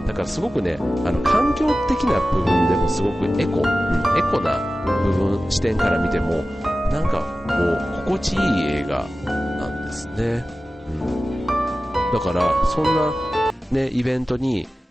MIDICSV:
0, 0, Header, 1, 2, 480
1, 0, Start_track
1, 0, Tempo, 805369
1, 521, Time_signature, 3, 2, 24, 8
1, 2918, Tempo, 923077
1, 3398, Tempo, 857143
1, 4838, Tempo, 894188
1, 6758, Tempo, 921659
1, 7557, End_track
2, 0, Start_track
2, 0, Title_t, "Grand piano"
2, 0, Program_c, 0, 0
2, 0, Control_c, 0, 64, 127
2, 0, Note_on_c, 0, 37, 54
2, 0, Note_on_c, 0, 52, 51
2, 0, Note_on_c, 0, 59, 50
2, 0, Note_on_c, 0, 63, 50
2, 0, Note_on_c, 0, 68, 44
2, 0, Note_on_c, 0, 73, 80
2, 0, Note_on_c, 0, 75, 81
2, 0, Note_on_c, 0, 85, 98
2, 0, Note_on_c, 0, 87, 105
2, 249, Note_off_c, 0, 75, 0
2, 267, Note_off_c, 0, 87, 0
2, 475, Note_on_c, 0, 35, 59
2, 479, Note_off_c, 0, 37, 0
2, 479, Note_on_c, 0, 54, 52
2, 481, Note_off_c, 0, 52, 0
2, 482, Note_off_c, 0, 59, 0
2, 489, Note_off_c, 0, 63, 0
2, 491, Note_on_c, 0, 59, 52
2, 493, Note_off_c, 0, 68, 0
2, 502, Note_on_c, 0, 61, 49
2, 506, Note_on_c, 0, 69, 51
2, 531, Control_c, 0, 64, 0
2, 536, Note_off_c, 0, 73, 0
2, 537, Note_off_c, 0, 85, 0
2, 624, Control_c, 0, 64, 127
2, 749, Note_on_c, 0, 86, 107
2, 756, Note_on_c, 0, 74, 78
2, 989, Note_off_c, 0, 74, 0
2, 1003, Note_off_c, 0, 86, 0
2, 1003, Note_on_c, 0, 83, 102
2, 1010, Note_on_c, 0, 71, 82
2, 1235, Note_on_c, 0, 85, 105
2, 1236, Note_off_c, 0, 71, 0
2, 1246, Note_on_c, 0, 73, 77
2, 1250, Note_off_c, 0, 83, 0
2, 1446, Note_off_c, 0, 35, 0
2, 1448, Note_off_c, 0, 54, 0
2, 1449, Note_on_c, 0, 33, 62
2, 1454, Note_off_c, 0, 59, 0
2, 1456, Note_on_c, 0, 55, 50
2, 1460, Note_off_c, 0, 61, 0
2, 1462, Note_off_c, 0, 69, 0
2, 1463, Note_on_c, 0, 59, 49
2, 1471, Note_on_c, 0, 81, 100
2, 1472, Note_off_c, 0, 73, 0
2, 1474, Note_on_c, 0, 60, 52
2, 1476, Note_on_c, 0, 69, 68
2, 1484, Note_off_c, 0, 85, 0
2, 1505, Control_c, 0, 64, 0
2, 1597, Control_c, 0, 64, 127
2, 1906, Note_on_c, 0, 31, 57
2, 1909, Note_off_c, 0, 55, 0
2, 1918, Note_on_c, 0, 55, 46
2, 1923, Note_off_c, 0, 33, 0
2, 1927, Note_off_c, 0, 69, 0
2, 1927, Note_on_c, 0, 58, 48
2, 1930, Note_off_c, 0, 59, 0
2, 1934, Note_on_c, 0, 62, 49
2, 1936, Note_off_c, 0, 60, 0
2, 1940, Note_on_c, 0, 69, 52
2, 1949, Note_off_c, 0, 81, 0
2, 1969, Control_c, 0, 64, 0
2, 2057, Control_c, 0, 64, 127
2, 2169, Note_on_c, 0, 89, 106
2, 2179, Note_on_c, 0, 77, 78
2, 2410, Note_off_c, 0, 77, 0
2, 2412, Note_on_c, 0, 86, 105
2, 2421, Note_on_c, 0, 74, 76
2, 2423, Note_off_c, 0, 89, 0
2, 2651, Note_off_c, 0, 74, 0
2, 2655, Note_on_c, 0, 88, 90
2, 2658, Note_on_c, 0, 76, 75
2, 2664, Note_off_c, 0, 86, 0
2, 2869, Note_off_c, 0, 31, 0
2, 2874, Note_off_c, 0, 55, 0
2, 2879, Note_off_c, 0, 58, 0
2, 2881, Note_on_c, 0, 29, 59
2, 2883, Note_off_c, 0, 62, 0
2, 2886, Note_off_c, 0, 69, 0
2, 2888, Note_on_c, 0, 55, 48
2, 2892, Note_on_c, 0, 60, 47
2, 2893, Note_off_c, 0, 76, 0
2, 2900, Note_on_c, 0, 63, 43
2, 2902, Note_on_c, 0, 84, 93
2, 2905, Note_on_c, 0, 68, 45
2, 2908, Note_on_c, 0, 72, 72
2, 2909, Note_off_c, 0, 88, 0
2, 2929, Control_c, 0, 64, 0
2, 3015, Control_c, 0, 64, 127
2, 3366, Note_on_c, 0, 37, 50
2, 3367, Note_off_c, 0, 29, 0
2, 3370, Note_off_c, 0, 55, 0
2, 3370, Note_on_c, 0, 57, 46
2, 3372, Note_off_c, 0, 60, 0
2, 3373, Note_off_c, 0, 72, 0
2, 3376, Note_off_c, 0, 63, 0
2, 3378, Note_off_c, 0, 68, 0
2, 3380, Note_on_c, 0, 59, 47
2, 3384, Note_on_c, 0, 61, 43
2, 3384, Note_on_c, 0, 89, 104
2, 3389, Note_on_c, 0, 69, 47
2, 3389, Note_on_c, 0, 77, 82
2, 3391, Note_off_c, 0, 84, 0
2, 3411, Control_c, 0, 64, 0
2, 3509, Control_c, 0, 64, 127
2, 3845, Note_off_c, 0, 77, 0
2, 3860, Note_on_c, 0, 87, 91
2, 3864, Note_off_c, 0, 89, 0
2, 3869, Note_on_c, 0, 75, 68
2, 4087, Note_on_c, 0, 85, 79
2, 4089, Note_off_c, 0, 75, 0
2, 4094, Note_on_c, 0, 73, 58
2, 4101, Note_off_c, 0, 87, 0
2, 4302, Note_off_c, 0, 37, 0
2, 4309, Note_off_c, 0, 57, 0
2, 4311, Note_on_c, 0, 37, 51
2, 4314, Note_off_c, 0, 59, 0
2, 4316, Note_off_c, 0, 61, 0
2, 4319, Note_off_c, 0, 69, 0
2, 4321, Note_on_c, 0, 57, 39
2, 4323, Note_off_c, 0, 73, 0
2, 4324, Note_on_c, 0, 59, 39
2, 4333, Note_on_c, 0, 61, 43
2, 4333, Note_on_c, 0, 89, 96
2, 4336, Note_on_c, 0, 69, 44
2, 4337, Note_off_c, 0, 85, 0
2, 4339, Note_on_c, 0, 77, 71
2, 4801, Note_on_c, 0, 38, 48
2, 4805, Note_off_c, 0, 37, 0
2, 4809, Note_off_c, 0, 57, 0
2, 4809, Note_on_c, 0, 54, 38
2, 4812, Note_off_c, 0, 59, 0
2, 4812, Note_off_c, 0, 77, 0
2, 4814, Note_off_c, 0, 61, 0
2, 4816, Note_off_c, 0, 89, 0
2, 4817, Note_on_c, 0, 57, 41
2, 4818, Note_off_c, 0, 69, 0
2, 4823, Note_on_c, 0, 61, 41
2, 4825, Note_on_c, 0, 89, 94
2, 4831, Note_on_c, 0, 64, 42
2, 4832, Note_on_c, 0, 77, 73
2, 4848, Control_c, 0, 64, 0
2, 4943, Control_c, 0, 64, 127
2, 5280, Note_off_c, 0, 38, 0
2, 5287, Note_off_c, 0, 54, 0
2, 5288, Note_on_c, 0, 38, 46
2, 5295, Note_off_c, 0, 57, 0
2, 5295, Note_off_c, 0, 77, 0
2, 5296, Note_on_c, 0, 54, 37
2, 5297, Note_off_c, 0, 61, 0
2, 5301, Note_off_c, 0, 64, 0
2, 5303, Note_on_c, 0, 57, 41
2, 5309, Note_on_c, 0, 61, 38
2, 5311, Note_on_c, 0, 90, 72
2, 5313, Note_off_c, 0, 89, 0
2, 5316, Note_on_c, 0, 64, 37
2, 5318, Note_on_c, 0, 78, 55
2, 5773, Note_off_c, 0, 78, 0
2, 5791, Note_off_c, 0, 90, 0
2, 6239, Note_off_c, 0, 38, 0
2, 6241, Note_off_c, 0, 54, 0
2, 6242, Note_on_c, 0, 35, 53
2, 6247, Note_off_c, 0, 57, 0
2, 6249, Note_on_c, 0, 54, 42
2, 6250, Note_off_c, 0, 61, 0
2, 6253, Note_off_c, 0, 64, 0
2, 6255, Note_on_c, 0, 57, 42
2, 6263, Note_on_c, 0, 59, 43
2, 6268, Note_on_c, 0, 61, 42
2, 6288, Control_c, 0, 64, 0
2, 6391, Control_c, 0, 64, 127
2, 6499, Note_on_c, 0, 86, 97
2, 6507, Note_on_c, 0, 74, 76
2, 6737, Note_off_c, 0, 74, 0
2, 6745, Note_on_c, 0, 83, 97
2, 6750, Note_off_c, 0, 86, 0
2, 6751, Note_on_c, 0, 71, 78
2, 6975, Note_off_c, 0, 71, 0
2, 6986, Note_on_c, 0, 85, 111
2, 6989, Note_off_c, 0, 83, 0
2, 6990, Note_on_c, 0, 73, 86
2, 7215, Note_on_c, 0, 83, 119
2, 7216, Note_off_c, 0, 73, 0
2, 7223, Note_on_c, 0, 71, 93
2, 7231, Note_off_c, 0, 85, 0
2, 7455, Note_off_c, 0, 71, 0
2, 7468, Note_off_c, 0, 83, 0
2, 7468, Note_on_c, 0, 81, 100
2, 7478, Note_on_c, 0, 69, 79
2, 7557, Note_off_c, 0, 35, 0
2, 7557, Note_off_c, 0, 54, 0
2, 7557, Note_off_c, 0, 57, 0
2, 7557, Note_off_c, 0, 59, 0
2, 7557, Note_off_c, 0, 61, 0
2, 7557, Note_off_c, 0, 69, 0
2, 7557, Note_off_c, 0, 81, 0
2, 7557, End_track
0, 0, End_of_file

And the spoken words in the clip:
だからすごくね、あの、環境的な部分でもすごくエコ、うん、エコな部分、視点から見ても、なんか、こう、心地いい映画なんですね。うん。だから、そんな、ね、イベントに、